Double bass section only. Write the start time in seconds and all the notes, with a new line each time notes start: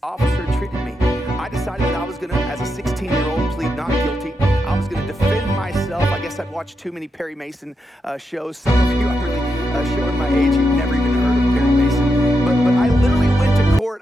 0.21 B1
0.48 B1
0.74 B1
1.00 B1
1.28 B1
1.54 B1
1.79 B1
2.33 B1
2.59 B1
2.85 B1
3.11 B1
3.38 B1
3.64 B1
3.89 B1
4.42 G1
4.68 G1
4.96 G1
5.22 G1
5.47 G1
5.75 G1
6.01 G1
8.68 B1
12.89 G1